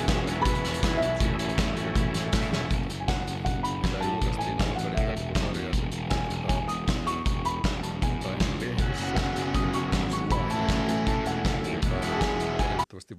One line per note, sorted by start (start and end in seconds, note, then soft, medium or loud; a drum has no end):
0.00 0.40 G#4 medium
0.00 1.18 B4 medium
0.00 2.67 E5 medium
0.00 0.46 G#5 loud
0.00 2.67 G#5 medium
0.00 2.67 C#6 medium
0.07 0.25 E1 loud
0.07 0.24 E2 medium
0.07 0.24 B2 medium
0.07 0.26 E3 medium
0.07 0.26 G#3 loud
0.07 0.26 B3 medium
0.07 0.26 C#4 medium
0.07 0.27 E4 loud
0.07 kick loud
0.07 snare loud
0.07 closed hi-hat loud
0.25 0.44 E1 loud
0.25 0.43 E2 medium
0.25 0.43 B2 loud
0.25 0.44 E3 loud
0.25 0.45 G#3 loud
0.25 0.45 B3 loud
0.25 0.45 C#4 loud
0.25 0.46 E4 loud
0.25 closed hi-hat medium
0.42 0.79 E1 medium
0.42 0.61 E2 loud
0.42 0.62 B2 medium
0.42 0.62 E3 medium
0.42 0.96 B4 medium
0.42 0.96 B5 loud
0.42 kick loud
0.42 closed hi-hat loud
0.46 0.63 G#3 loud
0.46 0.63 B3 medium
0.46 0.63 E4 medium
0.55 closed hi-hat medium
0.62 0.81 E2 medium
0.62 0.81 B2 medium
0.62 0.82 E3 medium
0.62 0.82 G#3 medium
0.62 0.82 B3 medium
0.62 0.82 C#4 loud
0.62 0.83 E4 medium
0.62 snare soft
0.62 closed hi-hat medium
0.74 closed hi-hat medium
0.82 0.99 E2 medium
0.82 1.00 E2 medium
0.82 1.00 B2 medium
0.82 1.01 E3 medium
0.82 1.01 G#3 medium
0.82 1.01 B3 medium
0.82 1.02 E4 medium
0.82 kick loud
0.82 snare loud
0.82 closed hi-hat loud
0.97 1.19 E2 loud
0.97 1.19 B2 loud
0.97 2.27 E4 medium
0.97 2.27 E5 loud
1.01 1.18 B1 loud
1.01 1.18 E3 loud
1.01 1.19 G#3 loud
1.01 1.20 B3 loud
1.01 1.20 C#4 loud
1.01 1.20 E4 loud
1.01 closed hi-hat medium
1.19 1.37 A1 medium
1.19 1.37 A2 loud
1.19 1.37 E3 loud
1.19 1.37 G#3 loud
1.19 1.38 A3 loud
1.19 1.38 C#4 loud
1.19 1.39 E4 loud
1.19 2.68 A4 medium
1.19 kick loud
1.19 closed hi-hat loud
1.38 1.55 A1 medium
1.38 1.56 A2 medium
1.38 1.56 E3 medium
1.38 1.57 A3 medium
1.38 1.58 C#4 medium
1.38 1.58 E4 medium
1.38 closed hi-hat medium
1.49 closed hi-hat soft
1.57 1.74 A1 medium
1.57 1.75 A2 medium
1.57 1.76 E3 medium
1.57 1.75 G#3 loud
1.57 1.76 A3 medium
1.57 1.77 C#4 loud
1.57 1.78 E4 medium
1.57 kick loud
1.57 snare loud
1.57 closed hi-hat loud
1.76 1.93 A1 medium
1.76 1.94 A2 loud
1.76 1.95 E3 medium
1.76 1.95 G#3 medium
1.76 1.95 A3 medium
1.76 1.96 C#4 loud
1.76 1.96 E4 loud
1.76 closed hi-hat medium
1.95 2.29 A1 medium
1.95 2.13 A2 medium
1.95 2.13 E3 medium
1.95 2.13 G#3 medium
1.95 2.14 A3 loud
1.95 2.14 C#4 medium
1.95 2.15 E4 loud
1.95 kick loud
1.95 closed hi-hat loud
2.14 2.32 A2 medium
2.14 2.32 E3 medium
2.14 2.32 G#3 medium
2.14 2.33 A3 medium
2.14 2.33 C#4 medium
2.14 2.34 E4 medium
2.14 snare soft
2.14 closed hi-hat medium
2.33 2.50 A2 medium
2.33 2.52 A2 medium
2.33 2.52 E3 medium
2.33 2.53 A3 medium
2.33 2.53 C#4 medium
2.33 2.53 E4 loud
2.33 kick loud
2.33 snare loud
2.33 closed hi-hat loud
2.42 closed hi-hat soft
2.51 2.69 E1 loud
2.51 2.70 A2 medium
2.51 2.70 E3 loud
2.51 2.69 G#3 loud
2.51 2.70 A3 loud
2.51 2.71 C#4 loud
2.51 2.71 E4 loud
2.51 snare medium
2.71 2.87 F#1 medium
2.71 kick medium
2.71 closed hi-hat medium
2.90 3.06 F#1 medium
2.90 closed hi-hat medium
3.00 3.08 G#5 medium
3.08 3.24 F#1 medium
3.08 3.43 F#5 medium
3.08 kick loud
3.08 snare medium
3.08 closed hi-hat medium
3.27 3.44 F#1 medium
3.27 closed hi-hat medium
3.45 3.62 F#1 medium
3.45 3.65 F#5 medium
3.45 kick loud
3.45 closed hi-hat medium
3.63 3.81 F#1 medium
3.63 4.03 B5 medium
3.63 closed hi-hat medium
3.84 4.16 F#2 medium
3.84 kick loud
3.84 snare loud
3.84 closed hi-hat medium
4.01 4.41 A5 loud
4.01 closed hi-hat medium
4.22 4.54 A1 medium
4.22 kick loud
4.22 closed hi-hat medium
4.38 4.79 G#5 medium
4.38 closed hi-hat medium
4.59 4.76 A1 medium
4.59 kick loud
4.59 snare loud
4.59 closed hi-hat medium
4.76 4.95 A1 medium
4.76 4.97 F#5 medium
4.76 closed hi-hat medium
4.94 5.14 A2 medium
4.94 5.49 E5 medium
4.94 kick loud
4.94 closed hi-hat medium
5.16 5.32 E1 medium
5.16 closed hi-hat medium
5.35 5.52 F#1 medium
5.35 kick loud
5.35 snare loud
5.35 closed hi-hat medium
5.54 5.70 E2 medium
5.54 closed hi-hat medium
5.73 5.90 E1 medium
5.73 kick loud
5.73 closed hi-hat medium
5.92 6.08 E1 medium
5.92 closed hi-hat medium
6.10 6.28 E1 medium
6.10 6.47 G#5 medium
6.10 kick loud
6.10 snare loud
6.10 closed hi-hat medium
6.30 6.47 E1 medium
6.30 closed hi-hat medium
6.48 6.66 E1 medium
6.48 6.68 G#5 medium
6.48 kick loud
6.48 closed hi-hat medium
6.68 6.85 E1 medium
6.68 7.07 D#6 medium
6.68 closed hi-hat medium
6.88 7.20 E2 medium
6.88 kick loud
6.88 snare loud
6.88 closed hi-hat medium
7.07 7.46 C#6 loud
7.07 closed hi-hat medium
7.26 7.58 E1 medium
7.26 kick loud
7.26 closed hi-hat medium
7.45 7.84 B5 medium
7.45 closed hi-hat medium
7.64 7.80 E1 medium
7.64 kick loud
7.64 snare loud
7.64 closed hi-hat medium
7.83 7.99 E1 medium
7.83 7.88 A5 medium
7.83 closed hi-hat medium
8.02 8.18 E2 medium
8.02 8.55 G#5 medium
8.02 kick loud
8.02 closed hi-hat medium
8.21 8.37 B1 medium
8.21 closed hi-hat medium
8.40 8.56 C#2 medium
8.40 kick loud
8.40 snare loud
8.40 closed hi-hat medium
8.60 8.76 B1 medium
8.60 closed hi-hat medium
8.77 8.95 F#1 medium
8.77 10.31 F#2 medium
8.77 10.30 C#3 medium
8.77 10.31 F#3 medium
8.77 10.28 B3 medium
8.77 10.31 B3 medium
8.77 11.79 F#4 medium
8.77 11.79 C#5 medium
8.77 10.28 F#5 medium
8.77 kick loud
8.77 closed hi-hat medium
8.81 10.31 C#4 medium
8.81 10.32 F#4 medium
8.97 9.14 F#1 medium
8.97 closed hi-hat medium
9.16 9.33 F#1 medium
9.16 9.55 F#5 medium
9.16 kick loud
9.16 snare loud
9.16 closed hi-hat medium
9.36 9.52 F#1 medium
9.36 closed hi-hat medium
9.54 9.71 F#1 medium
9.54 9.74 D#6 loud
9.54 kick loud
9.54 closed hi-hat medium
9.73 9.90 F#1 medium
9.73 10.09 C#6 medium
9.73 closed hi-hat medium
9.92 10.31 G#1 medium
9.92 kick loud
9.92 snare loud
9.92 closed hi-hat medium
10.11 10.32 C#6 medium
10.11 closed hi-hat medium
10.30 10.63 A1 medium
10.30 11.83 A2 medium
10.30 11.83 E3 medium
10.30 11.81 A3 medium
10.30 11.84 A3 medium
10.30 11.84 C#4 medium
10.30 11.85 E4 medium
10.30 12.84 E5 medium
10.30 10.49 B5 medium
10.30 kick loud
10.30 closed hi-hat medium
10.50 10.89 A5 loud
10.50 closed hi-hat medium
10.69 10.85 A1 medium
10.69 kick loud
10.69 snare loud
10.69 closed hi-hat medium
10.88 11.04 A1 medium
10.88 11.07 G#5 medium
10.88 closed hi-hat medium
11.07 11.23 A2 medium
11.07 11.27 A5 medium
11.07 kick loud
11.07 closed hi-hat medium
11.26 11.42 E1 medium
11.26 11.62 F#5 medium
11.26 closed hi-hat medium
11.45 11.61 F#1 medium
11.45 kick loud
11.45 snare loud
11.45 closed hi-hat medium
11.63 11.80 D#2 medium
11.63 closed hi-hat medium
11.82 11.99 E1 medium
11.82 12.84 E2 medium
11.82 12.84 B2 medium
11.82 12.84 E3 medium
11.82 12.84 G#3 medium
11.82 12.84 B3 medium
11.82 12.84 E4 medium
11.82 12.84 G#4 medium
11.82 12.84 D#5 medium
11.82 kick loud
11.82 closed hi-hat medium
12.02 12.18 E1 medium
12.02 closed hi-hat medium
12.12 12.20 A5 medium
12.20 12.37 E1 medium
12.20 12.58 G#5 medium
12.20 kick loud
12.20 snare loud
12.20 closed hi-hat medium
12.40 12.56 E1 medium
12.40 closed hi-hat medium
12.59 12.76 E1 medium
12.59 12.79 G#5 loud
12.59 kick loud
12.59 closed hi-hat medium
12.79 12.84 E1 medium
12.79 12.84 B5 loud
12.79 closed hi-hat medium